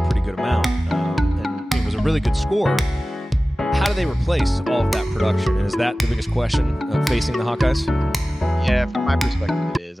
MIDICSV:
0, 0, Header, 1, 6, 480
1, 0, Start_track
1, 0, Tempo, 535714
1, 97, Time_signature, 4, 2, 24, 8
1, 8757, End_track
2, 0, Start_track
2, 0, Title_t, "Synth pluck"
2, 0, Program_c, 0, 84
2, 576, Note_on_c, 0, 59, 99
2, 684, Note_off_c, 0, 59, 0
2, 815, Note_on_c, 0, 61, 100
2, 1039, Note_off_c, 0, 61, 0
2, 1055, Note_on_c, 0, 62, 116
2, 1279, Note_off_c, 0, 62, 0
2, 1296, Note_on_c, 0, 61, 102
2, 1534, Note_on_c, 0, 59, 99
2, 1543, Note_off_c, 0, 61, 0
2, 1759, Note_off_c, 0, 59, 0
2, 1777, Note_on_c, 0, 56, 83
2, 2461, Note_off_c, 0, 56, 0
2, 3943, Note_on_c, 0, 61, 92
2, 4179, Note_on_c, 0, 64, 90
2, 4187, Note_off_c, 0, 61, 0
2, 4418, Note_on_c, 0, 66, 101
2, 4425, Note_off_c, 0, 64, 0
2, 4641, Note_off_c, 0, 66, 0
2, 4657, Note_on_c, 0, 68, 105
2, 4880, Note_off_c, 0, 68, 0
2, 4896, Note_on_c, 0, 66, 106
2, 5137, Note_on_c, 0, 64, 88
2, 5143, Note_off_c, 0, 66, 0
2, 5583, Note_off_c, 0, 64, 0
2, 5858, Note_on_c, 0, 62, 93
2, 6100, Note_on_c, 0, 61, 82
2, 6105, Note_off_c, 0, 62, 0
2, 6339, Note_on_c, 0, 62, 92
2, 6345, Note_off_c, 0, 61, 0
2, 6578, Note_on_c, 0, 66, 108
2, 6585, Note_off_c, 0, 62, 0
2, 6801, Note_off_c, 0, 66, 0
2, 6814, Note_on_c, 0, 64, 109
2, 7058, Note_on_c, 0, 62, 84
2, 7062, Note_off_c, 0, 64, 0
2, 7503, Note_off_c, 0, 62, 0
2, 7778, Note_on_c, 0, 56, 95
2, 8000, Note_off_c, 0, 56, 0
2, 8017, Note_on_c, 0, 59, 96
2, 8258, Note_on_c, 0, 61, 97
2, 8264, Note_off_c, 0, 59, 0
2, 8500, Note_on_c, 0, 62, 102
2, 8504, Note_off_c, 0, 61, 0
2, 8721, Note_off_c, 0, 62, 0
2, 8757, End_track
3, 0, Start_track
3, 0, Title_t, "Grand piano"
3, 0, Program_c, 1, 0
3, 0, Note_on_c, 1, 54, 79
3, 0, Note_on_c, 1, 59, 71
3, 0, Note_on_c, 1, 64, 72
3, 0, Note_on_c, 1, 68, 82
3, 240, Note_off_c, 1, 54, 0
3, 241, Note_off_c, 1, 59, 0
3, 242, Note_off_c, 1, 64, 0
3, 243, Note_off_c, 1, 68, 0
3, 335, Note_on_c, 1, 54, 85
3, 336, Note_on_c, 1, 59, 77
3, 337, Note_on_c, 1, 64, 75
3, 338, Note_on_c, 1, 68, 94
3, 626, Note_off_c, 1, 54, 0
3, 627, Note_off_c, 1, 59, 0
3, 627, Note_off_c, 1, 64, 0
3, 628, Note_off_c, 1, 68, 0
3, 814, Note_on_c, 1, 54, 70
3, 815, Note_on_c, 1, 59, 63
3, 816, Note_on_c, 1, 64, 66
3, 818, Note_on_c, 1, 68, 79
3, 1396, Note_off_c, 1, 54, 0
3, 1397, Note_off_c, 1, 59, 0
3, 1397, Note_off_c, 1, 64, 0
3, 1398, Note_off_c, 1, 68, 0
3, 2015, Note_on_c, 1, 52, 73
3, 2017, Note_on_c, 1, 56, 65
3, 2018, Note_on_c, 1, 61, 62
3, 2021, Note_on_c, 1, 68, 79
3, 2234, Note_off_c, 1, 52, 0
3, 2234, Note_off_c, 1, 56, 0
3, 2235, Note_off_c, 1, 61, 0
3, 2236, Note_off_c, 1, 68, 0
3, 2377, Note_on_c, 1, 52, 88
3, 2379, Note_on_c, 1, 56, 80
3, 2380, Note_on_c, 1, 61, 80
3, 2381, Note_on_c, 1, 66, 96
3, 2885, Note_off_c, 1, 52, 0
3, 2886, Note_off_c, 1, 56, 0
3, 2887, Note_off_c, 1, 61, 0
3, 2887, Note_off_c, 1, 66, 0
3, 3214, Note_on_c, 1, 52, 89
3, 3216, Note_on_c, 1, 56, 81
3, 3217, Note_on_c, 1, 61, 82
3, 3218, Note_on_c, 1, 68, 93
3, 3651, Note_off_c, 1, 52, 0
3, 3652, Note_off_c, 1, 56, 0
3, 3652, Note_off_c, 1, 61, 0
3, 3653, Note_off_c, 1, 68, 0
3, 3936, Note_on_c, 1, 54, 72
3, 3937, Note_on_c, 1, 57, 66
3, 3939, Note_on_c, 1, 61, 64
3, 3942, Note_on_c, 1, 69, 79
3, 4081, Note_off_c, 1, 54, 0
3, 4082, Note_off_c, 1, 57, 0
3, 4083, Note_off_c, 1, 61, 0
3, 4084, Note_off_c, 1, 69, 0
3, 4175, Note_on_c, 1, 54, 71
3, 4176, Note_on_c, 1, 57, 63
3, 4178, Note_on_c, 1, 61, 64
3, 4180, Note_on_c, 1, 69, 78
3, 4466, Note_off_c, 1, 54, 0
3, 4467, Note_off_c, 1, 57, 0
3, 4468, Note_off_c, 1, 61, 0
3, 4469, Note_off_c, 1, 69, 0
3, 4653, Note_on_c, 1, 54, 73
3, 4656, Note_on_c, 1, 57, 66
3, 4657, Note_on_c, 1, 61, 65
3, 4659, Note_on_c, 1, 69, 77
3, 5236, Note_off_c, 1, 54, 0
3, 5237, Note_off_c, 1, 57, 0
3, 5238, Note_off_c, 1, 61, 0
3, 5239, Note_off_c, 1, 69, 0
3, 5854, Note_on_c, 1, 54, 73
3, 5856, Note_on_c, 1, 57, 68
3, 5858, Note_on_c, 1, 62, 67
3, 5859, Note_on_c, 1, 69, 78
3, 6073, Note_off_c, 1, 54, 0
3, 6074, Note_off_c, 1, 57, 0
3, 6075, Note_off_c, 1, 62, 0
3, 6076, Note_off_c, 1, 69, 0
3, 6214, Note_on_c, 1, 54, 71
3, 6217, Note_on_c, 1, 57, 65
3, 6217, Note_on_c, 1, 62, 67
3, 6220, Note_on_c, 1, 69, 81
3, 6724, Note_off_c, 1, 54, 0
3, 6725, Note_off_c, 1, 57, 0
3, 6725, Note_off_c, 1, 62, 0
3, 6727, Note_off_c, 1, 69, 0
3, 7056, Note_on_c, 1, 54, 76
3, 7057, Note_on_c, 1, 57, 69
3, 7059, Note_on_c, 1, 62, 67
3, 7061, Note_on_c, 1, 69, 83
3, 7492, Note_off_c, 1, 54, 0
3, 7492, Note_off_c, 1, 57, 0
3, 7493, Note_off_c, 1, 62, 0
3, 7494, Note_off_c, 1, 69, 0
3, 7534, Note_on_c, 1, 54, 81
3, 7535, Note_on_c, 1, 59, 72
3, 7537, Note_on_c, 1, 64, 74
3, 7539, Note_on_c, 1, 68, 84
3, 7919, Note_off_c, 1, 54, 0
3, 7920, Note_off_c, 1, 59, 0
3, 7921, Note_off_c, 1, 64, 0
3, 7922, Note_off_c, 1, 68, 0
3, 8016, Note_on_c, 1, 54, 73
3, 8018, Note_on_c, 1, 59, 68
3, 8019, Note_on_c, 1, 64, 64
3, 8021, Note_on_c, 1, 68, 81
3, 8307, Note_off_c, 1, 54, 0
3, 8308, Note_off_c, 1, 59, 0
3, 8308, Note_off_c, 1, 64, 0
3, 8309, Note_off_c, 1, 68, 0
3, 8496, Note_on_c, 1, 54, 72
3, 8497, Note_on_c, 1, 59, 68
3, 8500, Note_on_c, 1, 64, 65
3, 8500, Note_on_c, 1, 68, 77
3, 8757, Note_off_c, 1, 54, 0
3, 8757, Note_off_c, 1, 59, 0
3, 8757, Note_off_c, 1, 64, 0
3, 8757, Note_off_c, 1, 68, 0
3, 8757, End_track
4, 0, Start_track
4, 0, Title_t, "Fingered electric bass"
4, 0, Program_c, 2, 33
4, 0, Note_on_c, 2, 40, 96
4, 206, Note_off_c, 2, 40, 0
4, 457, Note_on_c, 2, 40, 93
4, 544, Note_off_c, 2, 40, 0
4, 696, Note_on_c, 2, 40, 88
4, 784, Note_off_c, 2, 40, 0
4, 816, Note_on_c, 2, 52, 92
4, 991, Note_off_c, 2, 52, 0
4, 1058, Note_on_c, 2, 40, 98
4, 1232, Note_off_c, 2, 40, 0
4, 1538, Note_on_c, 2, 40, 97
4, 1712, Note_off_c, 2, 40, 0
4, 1776, Note_on_c, 2, 32, 84
4, 1951, Note_off_c, 2, 32, 0
4, 2018, Note_on_c, 2, 37, 101
4, 2192, Note_off_c, 2, 37, 0
4, 2377, Note_on_c, 2, 49, 99
4, 2464, Note_off_c, 2, 49, 0
4, 2500, Note_on_c, 2, 37, 83
4, 2673, Note_off_c, 2, 37, 0
4, 2977, Note_on_c, 2, 37, 93
4, 3152, Note_off_c, 2, 37, 0
4, 3337, Note_on_c, 2, 37, 84
4, 3424, Note_off_c, 2, 37, 0
4, 3577, Note_on_c, 2, 35, 80
4, 3664, Note_off_c, 2, 35, 0
4, 3697, Note_on_c, 2, 35, 90
4, 3784, Note_off_c, 2, 35, 0
4, 3817, Note_on_c, 2, 37, 93
4, 3904, Note_off_c, 2, 37, 0
4, 3937, Note_on_c, 2, 30, 103
4, 4112, Note_off_c, 2, 30, 0
4, 4297, Note_on_c, 2, 30, 92
4, 4384, Note_off_c, 2, 30, 0
4, 4537, Note_on_c, 2, 30, 90
4, 4624, Note_off_c, 2, 30, 0
4, 4657, Note_on_c, 2, 42, 100
4, 4832, Note_off_c, 2, 42, 0
4, 4896, Note_on_c, 2, 30, 103
4, 5071, Note_off_c, 2, 30, 0
4, 5377, Note_on_c, 2, 37, 87
4, 5552, Note_off_c, 2, 37, 0
4, 5616, Note_on_c, 2, 33, 90
4, 5791, Note_off_c, 2, 33, 0
4, 5856, Note_on_c, 2, 38, 103
4, 6031, Note_off_c, 2, 38, 0
4, 6215, Note_on_c, 2, 50, 102
4, 6303, Note_off_c, 2, 50, 0
4, 6339, Note_on_c, 2, 38, 91
4, 6513, Note_off_c, 2, 38, 0
4, 6815, Note_on_c, 2, 38, 98
4, 6990, Note_off_c, 2, 38, 0
4, 7056, Note_on_c, 2, 37, 87
4, 7230, Note_off_c, 2, 37, 0
4, 7297, Note_on_c, 2, 38, 91
4, 7471, Note_off_c, 2, 38, 0
4, 7536, Note_on_c, 2, 40, 91
4, 7885, Note_off_c, 2, 40, 0
4, 8136, Note_on_c, 2, 40, 93
4, 8223, Note_off_c, 2, 40, 0
4, 8375, Note_on_c, 2, 40, 95
4, 8463, Note_off_c, 2, 40, 0
4, 8494, Note_on_c, 2, 52, 94
4, 8670, Note_off_c, 2, 52, 0
4, 8757, End_track
5, 0, Start_track
5, 0, Title_t, "Muted fingered electric bass strokes"
5, 3217, Note_on_c, 9, 29, 47
5, 3307, Note_off_c, 9, 29, 0
5, 8757, End_track
6, 0, Start_track
6, 0, Title_t, "Drums"
6, 97, Note_on_c, 9, 36, 107
6, 186, Note_off_c, 9, 36, 0
6, 576, Note_on_c, 9, 26, 109
6, 580, Note_on_c, 9, 36, 99
6, 666, Note_off_c, 9, 26, 0
6, 669, Note_off_c, 9, 36, 0
6, 1057, Note_on_c, 9, 36, 109
6, 1147, Note_off_c, 9, 36, 0
6, 1538, Note_on_c, 9, 26, 114
6, 1538, Note_on_c, 9, 36, 116
6, 1627, Note_off_c, 9, 26, 0
6, 1628, Note_off_c, 9, 36, 0
6, 2018, Note_on_c, 9, 36, 106
6, 2107, Note_off_c, 9, 36, 0
6, 2497, Note_on_c, 9, 26, 112
6, 2500, Note_on_c, 9, 36, 101
6, 2586, Note_off_c, 9, 26, 0
6, 2590, Note_off_c, 9, 36, 0
6, 2977, Note_on_c, 9, 36, 109
6, 3067, Note_off_c, 9, 36, 0
6, 3458, Note_on_c, 9, 26, 109
6, 3458, Note_on_c, 9, 36, 107
6, 3547, Note_off_c, 9, 26, 0
6, 3547, Note_off_c, 9, 36, 0
6, 3937, Note_on_c, 9, 36, 104
6, 4027, Note_off_c, 9, 36, 0
6, 4416, Note_on_c, 9, 26, 111
6, 4420, Note_on_c, 9, 36, 98
6, 4505, Note_off_c, 9, 26, 0
6, 4509, Note_off_c, 9, 36, 0
6, 4897, Note_on_c, 9, 36, 107
6, 4986, Note_off_c, 9, 36, 0
6, 5377, Note_on_c, 9, 26, 109
6, 5377, Note_on_c, 9, 36, 110
6, 5466, Note_off_c, 9, 26, 0
6, 5467, Note_off_c, 9, 36, 0
6, 5856, Note_on_c, 9, 36, 108
6, 5946, Note_off_c, 9, 36, 0
6, 6335, Note_on_c, 9, 26, 114
6, 6339, Note_on_c, 9, 36, 100
6, 6424, Note_off_c, 9, 26, 0
6, 6428, Note_off_c, 9, 36, 0
6, 6816, Note_on_c, 9, 36, 112
6, 6906, Note_off_c, 9, 36, 0
6, 7298, Note_on_c, 9, 36, 118
6, 7299, Note_on_c, 9, 26, 112
6, 7387, Note_off_c, 9, 36, 0
6, 7388, Note_off_c, 9, 26, 0
6, 7776, Note_on_c, 9, 36, 107
6, 7866, Note_off_c, 9, 36, 0
6, 8255, Note_on_c, 9, 26, 112
6, 8259, Note_on_c, 9, 36, 102
6, 8345, Note_off_c, 9, 26, 0
6, 8349, Note_off_c, 9, 36, 0
6, 8757, End_track
0, 0, End_of_file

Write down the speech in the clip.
pretty good amount, um, and I mean was a really good score how do they replace all of that production? And is that the biggest question uh, facing the Hawkeyes? Yeah, from my perspective, it is.